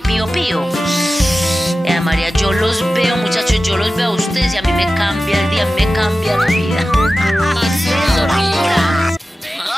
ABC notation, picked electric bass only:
X:1
M:5/8
L:1/16
Q:1/4=131
K:Flyd
V:1 name="Picked electric bass" clef=bass
F,,4 F,3 F,2 z | F,,4 F,3 F,2 z | F,,4 F,3 F,2 z | F,,4 F,3 F,2 z |
F,,2 F,,2 D,,2 F,,4 | F,,2 F,,2 A,,,2 F,,4 | F,,2 F,,2 E,,2 F,,4 | F,,2 F,,2 G,,2 F,,4 |]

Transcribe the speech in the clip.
Pío Pío. Eh, María, yo los veo, muchachos, yo los veo a ustedes y a mí me cambia el día, a mí me cambia la vida. Maxi Pío.